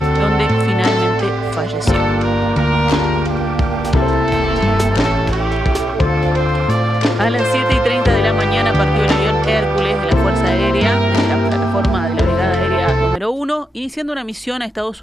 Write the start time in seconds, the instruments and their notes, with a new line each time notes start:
Already playing: fingered electric bass D2, grand piano D3 C4 F#4 A4 D5, horn section C4 F#4 A4, tonewheel organ A4 D5 F#5 C6
0.15 ride
0.49 fingered electric bass A2, ride
0.84 grand piano C4 A4 E5 F#5, horn section A4, snare, clap, ride
1.19 horn section G4, ride
1.53 ride
1.85 fingered electric bass G1, grand piano G2 A#3 F4 G4 C5, tonewheel organ A#3 F5 G5 D6, horn section A4, kick, ride
1.89 horn section D4 F4
1.95 grand piano D5
2.21 horn section A#4, ride
2.56 fingered electric bass D2, horn section D4 F4 A#4, ride
2.89 grand piano A#3 F4 G4 G#4, snare, clap, ride
2.99 grand piano A5
3.25 horn section A#3 D4 G4, ride
3.59 kick, ride
3.93 fingered electric bass C2, grand piano C3 A#3 E4 G4 A#4, horn section E4 A4, tonewheel organ E5 G5 C6, kick, ride
4.02 grand piano C5
4.28 ride
4.62 fingered electric bass G2, ride
4.95 fingered electric bass A1, grand piano A2 A3 E4 G4 C#5, horn section C#4 E4 A4, tonewheel organ A4 E5 C#6, snare, clap, ride
5.32 horn section C#4 E4 G4, ride
5.66 kick, ride
5.98 fingered electric bass D2, grand piano D3 A3 D4 E4 C5, horn section C4 F4 A4, tonewheel organ C5 F5 A5 D6, kick, ride
6.06 grand piano F4
6.35 horn section C5, ride
6.68 fingered electric bass A2, horn section D5, ride
7.01 grand piano A3 D4 E4 D5, snare, clap, ride
7.09 grand piano F4
7.39 horn section F4 A4 C5, ride
7.72 kick, ride
8.05 fingered electric bass G1, grand piano G2 G3 D4 F4 A#4, horn section B3 D4 G4, tonewheel organ B4 G5, kick, ride
8.13 grand piano B4
8.41 ride
8.74 fingered electric bass D2, ride
9.08 grand piano G3 D4 F4 B4, horn section A4, snare, clap, ride
9.43 horn section B3 D4 G4, ride
9.78 ride
10.10 fingered electric bass C2, grand piano C3 A#3 E4 G4 C5, tonewheel organ A#3 E5, kick, ride
10.14 horn section E4 A4
10.46 horn section C5, ride
10.81 fingered electric bass G2, horn section E4 G4 A#4, ride
11.14 grand piano A#3 E4 G4 A5, clap, ride
11.18 snare
11.51 horn section G4, ride
11.85 kick, ride
12.17 fingered electric bass F1, grand piano F3 A3 E4 B4, horn section C4 E4 A4, tonewheel organ A4 C5, kick, ride
12.26 grand piano C5
12.54 ride
12.87 fingered electric bass C2, ride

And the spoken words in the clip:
donde finalmente falleció. A las 7 y 30 de la mañana partió el avión Hércules de la Fuerza Aérea desde la plataforma de la Brigada Aérea número 1, iniciando una misión a Estados